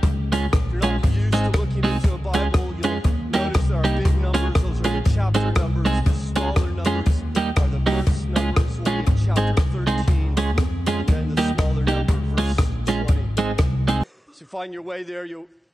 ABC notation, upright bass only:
X:1
M:4/4
L:1/8
Q:"Swing" 1/4=120
K:Dblyd
V:1 name="Upright bass" clef=bass
D,,2 B,,,2 A,,,2 C,,2 | D,,2 F,,2 E,,2 C,,2 | D,,2 B,,,2 A,,,2 C,,2 | D,,2 F,,2 E,,2 C,,2 |
D,,2 B,,,2 A,,,2 C,,2 | D,,2 F,,2 E,,2 C,,2 | D,,2 B,,,2 A,,,2 C,,2 |]